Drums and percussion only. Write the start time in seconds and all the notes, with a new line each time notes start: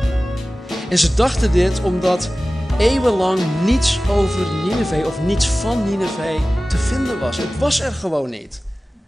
0.03 kick, closed hi-hat
0.37 closed hi-hat
0.69 snare, closed hi-hat
1.04 kick, snare, closed hi-hat
1.37 kick, closed hi-hat
1.70 closed hi-hat
2.03 snare, closed hi-hat
2.37 open hi-hat
2.69 kick, closed hi-hat
3.04 closed hi-hat
3.36 snare, closed hi-hat
3.71 kick, closed hi-hat
4.04 kick, closed hi-hat
4.37 closed hi-hat
4.70 snare, closed hi-hat
5.04 closed hi-hat
5.37 kick, closed hi-hat
5.71 closed hi-hat
6.04 snare, closed hi-hat
6.38 kick, snare, closed hi-hat
6.72 kick, closed hi-hat
7.05 closed hi-hat
7.37 snare, closed hi-hat
7.71 open hi-hat